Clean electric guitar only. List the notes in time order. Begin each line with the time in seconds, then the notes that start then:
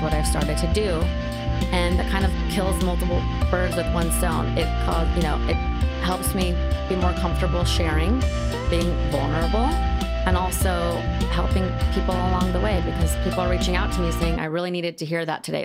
Already playing: A#2 E3 A#3 C4 G4
0.11 C4
0.42 A#3
0.71 C4
1.01 A#2
1.31 C4
1.61 A#3
1.91 G4
2.21 E3
2.51 C4
2.81 A#3
3.11 C4
3.41 A#2
3.71 D4
4.01 A#3
4.31 G4
4.61 F3
4.91 D4
5.21 A#3
5.51 C4
5.66 D4
5.81 C4
6.11 G4
6.41 E4
6.71 D5
7.01 E4
7.31 G4
7.61 E4
7.91 G4
8.21 A#2
8.51 G4
8.80 E4
9.11 C5
9.41 A#3
9.71 G4
10.01 E4
10.31 G4
10.61 A#2
10.91 F4
11.06 G4
11.21 E4
11.51 C5
11.82 A#3
12.12 G4
12.42 E4
12.71 F4
12.86 G4
13.01 A#2
13.31 F4
13.61 D4
13.91 A#4
14.21 G3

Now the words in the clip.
what I've started to do. And that kind of kills multiple birds with one stone. It cause, you know, it helps me be more comfortable sharing, being vulnerable, and also helping people along the way because people are reaching out to me saying, I really needed to hear that today.